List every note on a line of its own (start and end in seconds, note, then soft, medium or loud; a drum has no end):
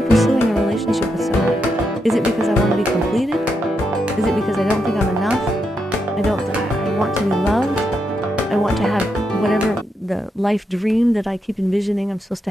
0.00 0.10 G3 medium
0.00 0.10 G3 soft
0.10 0.25 A2 medium
0.10 0.25 C3 medium
0.10 0.24 E3 medium
0.10 0.25 E3 medium
0.10 0.25 A3 medium
0.10 0.25 B3 loud
0.10 0.26 B3 medium
0.10 0.26 C4 medium
0.10 0.26 E4 medium
0.10 0.25 E4 medium
0.10 cajon bass loud
0.10 cajon slap soft
0.25 0.40 E3 medium
0.25 0.40 A3 medium
0.25 0.40 B3 medium
0.25 0.41 B3 soft
0.25 0.40 C4 soft
0.25 0.41 E4 medium
0.25 0.39 E4 medium
0.25 cajon slap soft
0.41 0.56 E3 soft
0.41 0.56 A3 soft
0.41 0.54 B3 medium
0.41 0.54 E4 medium
0.41 muted nylon-string guitar stroke medium
0.41 cajon slap loud
0.56 0.71 E3 medium
0.56 0.71 A3 medium
0.56 0.71 B3 medium
0.56 0.71 B3 soft
0.56 0.72 C4 soft
0.56 0.71 E4 medium
0.56 0.71 E4 soft
0.56 cajon bass medium
0.56 cajon slap soft
0.71 0.86 A2 medium
0.71 0.87 E3 medium
0.71 0.87 B3 medium
0.71 0.87 C4 medium
0.71 0.86 E4 medium
0.71 muted nylon-string guitar stroke medium
0.87 1.18 E3 soft
0.87 1.18 A3 medium
0.87 1.02 B3 soft
0.87 1.18 B3 medium
0.87 1.02 C4 soft
0.87 1.02 E4 soft
0.87 1.17 E4 medium
1.02 muted nylon-string guitar stroke medium
1.02 cajon slap loud
1.18 1.33 E3 soft
1.18 1.34 A3 medium
1.18 1.33 B3 soft
1.18 1.33 B3 medium
1.18 1.33 C4 soft
1.18 1.32 E4 soft
1.18 1.33 E4 medium
1.33 1.63 E2 medium
1.33 1.48 E2 medium
1.33 1.63 B2 medium
1.33 1.48 B2 medium
1.33 1.63 E3 medium
1.33 1.48 E3 medium
1.33 1.64 G3 medium
1.33 1.49 G3 medium
1.33 1.63 B3 medium
1.33 1.49 B3 medium
1.33 1.62 E4 medium
1.33 1.49 E4 loud
1.33 cajon bass loud
1.33 cajon slap soft
1.49 1.65 E3 medium
1.49 1.64 G3 medium
1.49 1.64 B3 medium
1.49 1.64 E4 medium
1.49 cajon slap soft
1.63 1.69 B2 soft
1.63 1.68 E3 soft
1.63 1.79 E3 soft
1.63 1.67 G3 soft
1.63 1.79 G3 soft
1.63 1.79 B3 medium
1.63 1.69 B3 soft
1.63 1.65 E4 medium
1.63 1.79 E4 medium
1.63 1.69 E4 medium
1.63 cajon slap loud
1.63 clap medium
1.70 1.73 B2 medium
1.70 1.73 E3 medium
1.70 1.73 G3 soft
1.70 1.74 B3 medium
1.70 1.74 E4 medium
1.74 1.77 B2 medium
1.74 1.78 E3 medium
1.74 1.78 G3 medium
1.74 1.78 B3 medium
1.74 1.78 E4 medium
1.78 1.93 E2 medium
1.78 1.93 B2 medium
1.78 1.94 E3 medium
1.78 1.94 G3 medium
1.78 1.95 G3 medium
1.78 1.94 B3 medium
1.78 1.95 B3 medium
1.78 1.94 E4 medium
1.78 1.95 E4 medium
1.78 cajon bass medium
1.78 cajon slap soft
1.94 muted nylon-string guitar stroke medium
2.11 2.41 E3 medium
2.11 2.41 G3 soft
2.11 2.41 B3 medium
2.11 2.40 E4 medium
2.25 2.55 E3 soft
2.25 2.55 G3 soft
2.25 2.56 B3 soft
2.25 2.56 E4 medium
2.25 cajon slap loud
2.25 clap medium
2.41 2.56 E3 soft
2.41 2.56 G3 medium
2.41 2.55 B3 medium
2.41 2.55 E4 medium
2.55 2.70 B2 medium
2.55 2.86 B2 medium
2.55 2.70 F#3 medium
2.55 2.86 F#3 medium
2.55 2.71 B3 medium
2.55 2.86 B3 medium
2.55 2.86 D#4 medium
2.55 2.70 D#4 medium
2.55 2.69 F#4 medium
2.55 2.86 F#4 medium
2.55 cajon bass loud
2.71 2.86 B3 medium
2.71 2.86 D#4 medium
2.71 2.85 F#4 medium
2.71 cajon slap soft
2.86 2.92 F#3 soft
2.86 2.92 B3 soft
2.86 3.02 B3 soft
2.86 2.92 D#4 soft
2.86 3.02 D#4 medium
2.86 2.89 F#4 soft
2.86 3.01 F#4 medium
2.86 cajon slap loud
2.86 clap medium
2.90 2.96 F#3 medium
2.90 2.97 B3 medium
2.90 2.97 D#4 medium
2.90 2.92 F#4 soft
2.90 2.98 F#4 medium
2.97 3.01 F#3 medium
2.97 3.01 B3 medium
2.97 3.01 D#4 medium
2.97 3.02 F#4 medium
3.02 3.16 B2 medium
3.02 3.16 F#3 medium
3.02 3.17 F#3 medium
3.02 3.17 B3 medium
3.02 3.17 D#4 medium
3.02 3.17 F#4 medium
3.02 cajon bass medium
3.02 cajon slap soft
3.17 muted nylon-string guitar stroke medium
3.33 3.63 E3 soft
3.33 3.63 G3 medium
3.33 3.63 B3 medium
3.33 3.62 E4 medium
3.47 3.77 E3 medium
3.47 3.78 G3 medium
3.47 3.78 B3 soft
3.47 3.79 E4 medium
3.47 cajon slap loud
3.47 clap medium
3.64 3.78 E3 soft
3.64 3.78 G3 soft
3.64 3.78 B3 medium
3.64 3.78 E4 medium
3.78 5.00 G2 medium
3.78 3.93 G2 medium
3.78 3.93 A2 medium
3.78 4.23 D3 soft
3.78 3.93 D3 medium
3.78 3.93 G3 medium
3.78 5.37 B3 soft
3.78 3.93 B3 medium
3.78 4.86 D4 soft
3.78 3.92 G4 medium
3.78 3.95 A4 medium
3.78 cajon bass medium
3.78 cajon slap soft
3.93 4.09 D3 soft
3.93 4.08 G3 soft
3.93 4.07 B3 soft
3.93 4.06 G4 soft
3.93 4.25 B4 medium
3.93 cajon slap soft
4.08 4.14 D3 soft
4.08 4.15 G3 soft
4.08 4.15 B3 soft
4.08 4.15 G4 soft
4.08 cajon slap medium
4.08 clap medium
4.15 4.18 A2 soft
4.15 4.18 D3 soft
4.15 4.19 G3 soft
4.15 4.19 B3 soft
4.15 4.20 G4 soft
4.19 4.23 A2 soft
4.19 4.23 D3 medium
4.19 4.24 G3 soft
4.19 4.24 B3 medium
4.19 4.24 G4 medium
4.24 4.38 G2 medium
4.24 4.38 A2 medium
4.24 4.54 D3 medium
4.24 4.39 D3 medium
4.24 4.39 G3 medium
4.24 4.39 B3 medium
4.24 4.39 G4 medium
4.24 4.40 A4 medium
4.24 cajon bass medium
4.24 cajon slap soft
4.24 clap soft
4.39 4.55 G4 medium
4.39 muted nylon-string guitar stroke soft
4.55 4.99 D3 medium
4.55 5.16 G4 medium
4.69 4.84 D3 soft
4.69 4.85 G3 soft
4.69 4.84 B3 soft
4.69 4.83 G4 medium
4.69 cajon slap loud
4.69 clap medium
4.84 5.00 D3 soft
4.84 5.00 G3 soft
4.84 5.00 B3 soft
4.84 5.47 F#4 medium
4.84 5.00 G4 soft
5.00 5.15 G2 medium
5.00 5.78 G2 medium
5.00 5.16 A2 medium
5.00 5.16 D3 medium
5.00 5.16 G3 medium
5.00 5.15 B3 medium
5.00 5.15 G4 medium
5.00 cajon bass medium
5.16 5.32 D3 soft
5.16 5.31 G3 soft
5.16 5.31 B3 soft
5.16 5.30 G4 soft
5.16 5.32 G4 medium
5.31 5.36 D3 soft
5.31 5.37 G3 soft
5.31 5.37 B3 soft
5.31 5.37 G4 soft
5.31 5.48 A4 medium
5.31 cajon slap medium
5.31 clap medium
5.37 5.40 A2 soft
5.37 5.41 D3 soft
5.37 5.41 G3 soft
5.37 5.41 B3 soft
5.37 5.42 G4 soft
5.42 5.45 A2 medium
5.42 5.45 D3 medium
5.42 5.46 G3 soft
5.42 5.46 B3 medium
5.42 5.46 G4 medium
5.46 5.61 G2 medium
5.46 5.61 A2 medium
5.46 5.61 D3 medium
5.46 6.70 D3 medium
5.46 5.61 G3 medium
5.46 5.62 B3 medium
5.46 5.63 F#4 medium
5.46 5.62 G4 medium
5.46 cajon bass medium
5.62 5.76 E4 medium
5.62 muted nylon-string guitar stroke medium
5.77 6.24 G2 medium
5.77 5.94 F#4 medium
5.92 6.08 D3 soft
5.92 6.08 G3 soft
5.92 6.08 B3 soft
5.92 6.24 G4 medium
5.92 6.07 G4 soft
5.92 cajon slap loud
5.92 clap medium
6.08 6.24 D3 soft
6.08 6.24 G3 soft
6.08 6.24 B3 soft
6.08 6.23 G4 soft
6.24 7.45 G2 medium
6.24 6.39 A4 medium
6.24 muted nylon-string guitar stroke medium
6.24 cajon bass medium
6.24 cajon slap soft
6.39 6.70 B4 loud
6.46 6.49 A2 soft
6.46 6.49 D3 soft
6.46 6.50 G3 soft
6.46 6.50 B3 soft
6.46 6.50 G4 medium
6.50 6.54 A2 medium
6.50 6.54 D3 medium
6.50 6.55 G3 medium
6.50 6.55 B3 medium
6.50 6.55 G4 medium
6.54 6.83 G2 medium
6.54 6.84 A2 medium
6.54 6.84 D3 medium
6.54 6.85 G3 medium
6.54 7.66 B3 soft
6.54 6.86 B3 medium
6.54 6.85 G4 medium
6.54 cajon slap medium
6.54 clap medium
6.70 7.00 D3 medium
6.70 7.00 G4 medium
6.70 cajon bass medium
6.84 7.14 G2 medium
6.84 7.15 A2 medium
6.84 7.14 D3 medium
6.84 7.15 G3 medium
6.84 7.15 B3 medium
6.84 7.16 F#4 medium
7.01 7.45 D3 medium
7.01 7.32 G4 medium
7.15 7.45 D4 soft
7.15 muted nylon-string guitar stroke medium
7.15 cajon slap loud
7.15 clap medium
7.30 7.47 D3 soft
7.30 7.46 G3 soft
7.30 7.46 B3 soft
7.30 7.46 G4 soft
7.30 7.46 A4 loud
7.30 clap soft
7.46 8.22 G2 medium
7.46 7.62 G4 medium
7.46 muted nylon-string guitar stroke medium
7.46 cajon bass loud
7.46 cajon slap soft
7.62 7.67 A2 soft
7.62 7.67 D3 soft
7.62 7.67 G3 soft
7.62 7.68 B3 soft
7.62 7.68 G4 medium
7.62 7.67 A4 medium
7.67 7.71 A2 soft
7.67 7.71 D3 medium
7.67 7.72 G3 medium
7.67 7.72 B3 medium
7.67 7.75 G4 medium
7.67 7.72 G4 medium
7.72 7.76 A2 medium
7.72 7.76 D3 medium
7.72 7.76 G3 medium
7.72 7.77 B3 medium
7.72 7.77 G4 medium
7.72 7.90 A4 loud
7.77 8.06 G2 medium
7.77 8.07 A2 medium
7.77 8.07 D3 medium
7.77 8.07 G3 medium
7.77 8.08 B3 medium
7.77 8.08 G4 medium
7.77 cajon slap medium
7.77 clap medium
7.92 8.69 D3 medium
7.92 8.17 A4 medium
7.92 cajon bass medium
7.92 cajon slap soft
8.07 8.37 G2 medium
8.07 8.37 A2 medium
8.07 8.38 D3 medium
8.07 8.38 G3 medium
8.07 8.38 B3 medium
8.07 8.38 G4 medium
8.18 8.21 G4 medium
8.22 8.38 G2 medium
8.22 8.37 F#4 medium
8.38 8.52 F#2 medium
8.38 8.67 G4 medium
8.38 muted nylon-string guitar stroke medium
8.38 cajon slap loud
8.38 clap medium
8.53 8.69 G2 medium
8.53 8.69 D3 soft
8.53 8.70 G3 soft
8.53 8.69 B3 soft
8.53 8.69 G4 soft
8.68 8.84 A2 medium
8.68 9.46 A2 medium
8.68 8.84 E3 medium
8.68 9.16 A3 soft
8.68 8.85 B3 medium
8.68 8.85 C4 medium
8.68 9.82 C4 soft
8.68 8.83 E4 medium
8.68 9.29 E4 soft
8.68 8.83 A4 medium
8.68 cajon bass loud
8.68 cajon slap soft
8.84 8.99 B3 soft
8.84 8.99 C4 soft
8.84 8.99 E4 soft
8.84 9.15 B4 medium
8.99 muted nylon-string guitar stroke medium
8.99 cajon slap medium
8.99 clap medium
9.15 9.82 A3 medium
9.15 9.31 B3 soft
9.15 9.31 C4 soft
9.15 9.30 E4 soft
9.15 9.62 A4 medium
9.15 cajon bass medium
9.15 cajon slap soft
9.30 9.46 A2 medium
9.30 9.46 E3 medium
9.30 9.46 B3 medium
9.30 9.46 C4 medium
9.30 9.45 E4 medium
9.30 9.46 G4 loud
9.46 9.82 E2 medium
9.46 9.62 B3 soft
9.46 9.61 C4 soft
9.46 9.61 E4 soft
9.46 9.77 G4 medium
9.61 muted nylon-string guitar stroke medium
9.61 cajon slap loud
9.61 clap medium
9.77 9.82 B3 soft
9.77 9.82 C4 soft
9.77 9.82 E4 soft
9.77 9.82 F#4 medium
9.77 clap soft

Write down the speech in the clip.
pursuing a relationship with someone is it because i want to be completed is it because I don't think I'm enough? I don't. I, I want to be loved. I want to have whatever the life dream that I keep envisioning I'm supposed to